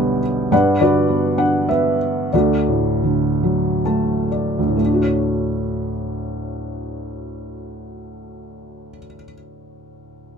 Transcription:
0.00 0.48 B1 soft
0.00 0.20 B2 soft
0.00 0.48 D3 soft
0.00 0.49 G3 soft
0.00 0.54 B3 soft
0.00 0.54 G4 soft
0.00 0.53 B4 soft
0.00 0.54 C#5 soft
0.00 0.53 D5 medium
0.00 0.54 E5 medium
0.52 2.29 G2 soft
0.52 0.81 B4 soft
0.52 0.79 D5 soft
0.52 0.81 F#5 medium
0.80 1.97 D3 soft
0.80 1.66 F#4 soft
0.80 1.66 B4 soft
0.80 1.40 D5 medium
1.09 1.67 B3 soft
1.38 2.30 D4 soft
1.38 1.69 F#5 medium
1.69 2.31 B3 soft
1.69 2.30 B4 soft
1.69 2.35 E5 soft
2.33 4.57 D2 soft
2.33 3.82 F#4 soft
2.33 3.82 A4 soft
2.33 3.81 D5 soft
2.68 4.27 A2 soft
3.04 4.76 D3 soft
3.43 4.76 F#3 soft
3.86 4.75 A3 soft
3.86 4.28 A5 soft
4.32 4.77 D5 soft
4.59 8.88 D2 soft
4.68 8.97 A2 soft
4.76 9.06 A3 soft
4.85 9.15 D4 soft
4.94 9.24 F#4 soft
5.03 9.32 C#5 soft

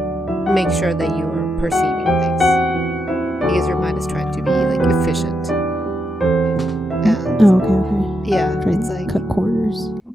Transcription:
0.00 0.59 D2 medium
0.00 0.61 D3 soft
0.00 0.26 F#3 soft
0.00 0.25 D4 medium
0.00 0.29 D5 medium
0.27 0.62 F#3 soft
0.27 0.44 E4 medium
0.27 0.46 E5 medium
0.46 0.63 F#4 medium
0.46 0.63 F#5 medium
0.64 2.01 E2 medium
0.64 0.98 D4 medium
0.64 0.98 G#4 medium
0.64 0.98 B4 medium
0.64 1.01 D5 medium
0.99 1.69 G#3 soft
0.99 1.67 E4 medium
0.99 1.67 G#4 medium
0.99 1.66 E5 medium
1.34 2.02 E3 soft
1.71 2.04 G#3 soft
1.71 2.04 F#4 medium
1.71 2.07 F#5 medium
2.05 3.39 E2 medium
2.05 2.39 G4 medium
2.05 2.38 C5 medium
2.05 2.38 E5 medium
2.05 2.41 G5 medium
2.39 3.06 C4 soft
2.39 3.05 F#4 medium
2.39 3.05 C5 medium
2.39 3.05 F#5 loud
2.74 3.40 E3 medium
3.08 3.41 C4 soft
3.08 3.41 E4 medium
3.08 3.43 E5 medium
3.41 4.76 D2 medium
3.41 4.41 D4 medium
3.41 4.42 F#4 medium
3.41 4.41 A4 medium
3.41 4.48 D5 medium
3.77 4.45 F#3 medium
4.11 4.78 D3 soft
4.46 4.79 F#3 medium
4.46 4.79 C4 medium
4.46 4.82 C5 medium
4.80 6.16 E2 medium
4.80 5.46 B3 medium
4.80 5.46 E4 medium
4.80 5.46 G4 medium
4.80 5.52 B4 medium
5.16 5.84 G3 medium
5.49 6.18 E3 soft
5.49 6.16 D4 medium
5.49 6.16 G4 medium
5.49 6.22 D5 medium
5.86 6.20 G3 soft
6.20 7.57 E2 medium
6.20 6.88 C4 medium
6.20 6.88 A4 medium
6.20 6.93 C5 medium
6.56 7.58 C3 medium
6.90 7.59 E3 soft
6.90 7.24 E4 medium
6.90 7.27 E5 medium
7.25 7.60 B2 soft
7.25 7.60 D4 medium
7.25 7.62 D5 medium
7.60 10.00 D2 medium
7.60 8.29 E4 medium
7.60 8.29 A4 medium
7.60 8.34 E5 medium
7.97 8.68 F#3 soft
8.32 9.74 D3 soft
8.32 10.00 F#4 soft
8.32 10.00 A4 soft
8.32 10.00 F#5 medium
8.70 9.41 F#3 soft
9.06 10.00 A2 soft
9.43 10.00 F#3 soft
9.79 10.00 A3 soft

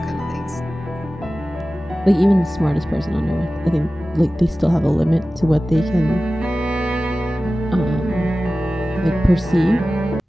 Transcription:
0.00 1.23 E1 medium
0.00 1.17 E2 medium
0.00 1.17 E3 medium
0.00 0.40 G3 medium
0.00 0.19 D4 medium
0.00 1.23 E4 medium
0.00 0.19 B4 medium
0.00 1.23 G5 loud
0.00 0.16 A5 loud
0.17 0.36 B3 medium
0.17 0.73 B4 medium
0.17 1.17 B5 medium
0.34 0.54 D4 medium
0.52 1.08 B2 medium
0.52 0.70 E4 medium
0.68 0.87 G4 medium
0.85 1.04 E4 medium
0.85 1.21 B4 medium
1.03 1.19 D4 medium
1.20 3.24 D2 medium
1.20 5.39 D2 medium
1.20 5.16 E3 medium
1.20 1.39 A3 medium
1.20 1.86 E5 medium
1.38 1.57 D4 medium
1.55 1.74 E4 medium
1.55 2.10 D5 medium
1.72 1.91 F#4 soft
1.89 2.44 F#3 soft
1.89 2.08 E4 soft
1.89 2.21 F#5 medium
2.07 2.25 D4 medium
2.23 2.42 A3 soft
2.23 2.79 D5 soft
2.23 3.24 A5 medium
2.41 2.60 D4 soft
2.58 3.14 A2 soft
2.58 2.78 E4 soft
2.77 2.96 F#4 soft
2.92 3.13 E4 soft
2.92 3.27 D5 soft
3.11 3.29 D4 soft
3.28 5.36 D2 soft
3.28 3.48 A3 medium
3.28 4.31 D5 medium
3.46 3.65 D4 soft
3.64 3.82 E4 soft
3.64 4.21 E4 soft
3.81 4.01 F#4 soft
3.99 4.56 F#3 soft
3.99 4.18 E4 soft
4.17 4.36 D4 soft
4.34 4.54 A3 soft
4.34 4.91 D5 soft
4.52 4.71 D4 soft
4.69 5.26 A2 soft
4.69 4.89 E4 soft
4.88 5.07 F#4 soft
5.05 5.25 E4 soft
5.05 5.40 D5 soft
5.23 5.40 D4 soft
5.40 9.47 B1 medium
5.40 7.40 B1 medium
5.40 9.42 A4 medium
5.74 6.43 A3 loud
5.74 6.05 A3 medium
5.74 6.05 D5 medium
6.09 6.39 F#4 medium
6.09 6.39 D5 medium
6.42 7.42 B3 loud
6.42 6.73 F#4 medium
6.42 6.73 D5 medium
6.77 7.07 A3 medium
6.77 7.07 D5 medium
7.10 7.40 F#4 medium
7.10 7.40 D5 medium
7.43 9.42 B1 medium
7.43 8.12 A3 loud
7.78 8.08 A3 medium
7.78 8.08 D5 medium
8.11 8.47 F#3 loud
8.11 8.42 F#4 medium
8.11 8.42 D5 medium
8.45 8.97 E3 loud
8.45 8.75 F#4 medium
8.45 8.75 D5 medium
8.78 9.08 A3 soft
8.78 9.09 D5 medium
8.96 9.13 G3 loud
9.11 9.44 F#3 loud
9.11 9.42 F#4 medium
9.11 9.42 D5 medium
9.45 10.20 C#2 medium
9.45 9.80 E3 loud
9.45 10.20 A4 medium
9.79 10.14 G3 loud
9.79 10.09 A3 medium
9.79 10.10 C#5 medium
10.12 10.20 A3 loud
10.12 10.20 E4 medium
10.12 10.20 C#5 medium

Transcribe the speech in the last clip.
kind of things like even the smartest person on earth i think like they still have a limit to what they can um like perceive